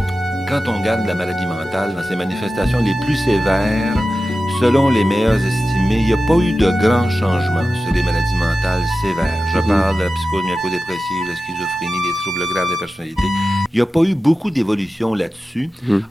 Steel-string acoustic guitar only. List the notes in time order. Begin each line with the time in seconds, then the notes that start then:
0.00 F#2 A4
0.32 C#4
0.65 A4
0.97 F#3 A4
1.32 A4
1.65 A4
2.31 A2
2.63 B2
2.98 D4
3.29 D3
3.63 A3
3.96 D4
4.29 F#4
4.62 D4
4.95 F#4
5.27 B2
5.61 D4
5.94 D3
6.27 A3
6.94 F#4
7.26 C#3
7.59 B2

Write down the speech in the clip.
quand on regarde la maladie mentale dans ses manifestations les plus sévères, selon les meilleurs estimés, il n'y a pas eu de grands changements sur les maladies mentales sévères. Je Mhm. parle de la psychose myocodépressive, la schizophrénie, les troubles graves de personnalité. Il n'y a pas eu beaucoup d'évolution là-dessus Mhm.